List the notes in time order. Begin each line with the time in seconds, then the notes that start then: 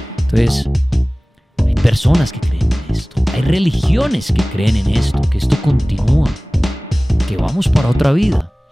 0.18 muted fingered electric bass stroke, kick, closed hi-hat
0.36 B1, closed hi-hat
0.47 C#2, closed hi-hat
0.65 C#2
0.75 kick, closed hi-hat
0.92 B1, kick, closed hi-hat
1.59 F#1, kick, closed hi-hat
1.77 snare
1.87 closed hi-hat
2.05 F#1, kick, closed hi-hat
2.15 snare, closed hi-hat
2.43 muted fingered electric bass stroke, kick, closed hi-hat
2.61 A1, kick, closed hi-hat
2.71 snare, closed hi-hat
2.89 A1
2.99 closed hi-hat
3.17 B1, kick, closed hi-hat
3.27 muted fingered electric bass stroke, snare, closed hi-hat
3.45 C#2
3.55 closed hi-hat
3.74 A#1, closed hi-hat
3.83 B1, kick, closed hi-hat
4.01 snare
4.11 closed hi-hat
4.29 A1, kick, closed hi-hat
4.39 snare, closed hi-hat
4.67 muted fingered electric bass stroke, kick, open hi-hat
4.85 B1, closed hi-hat
4.95 C#2, snare, closed hi-hat
5.14 C#2
5.23 kick, closed hi-hat
5.42 B1, closed hi-hat
5.52 snare, closed hi-hat
5.70 C#2, kick
5.80 E1, closed hi-hat
5.98 F1, closed hi-hat
6.08 F#1, kick, closed hi-hat
6.26 snare
6.36 closed hi-hat
6.54 F#1, kick, closed hi-hat
6.63 snare, closed hi-hat
6.91 muted fingered electric bass stroke, kick, open hi-hat
7.10 A1, kick, closed hi-hat
7.20 snare, closed hi-hat
7.39 A1
7.48 closed hi-hat
7.66 B1, kick, closed hi-hat
7.76 snare, closed hi-hat
7.95 C#2
8.04 closed hi-hat
8.22 A#1, closed hi-hat
8.32 B1, kick, closed hi-hat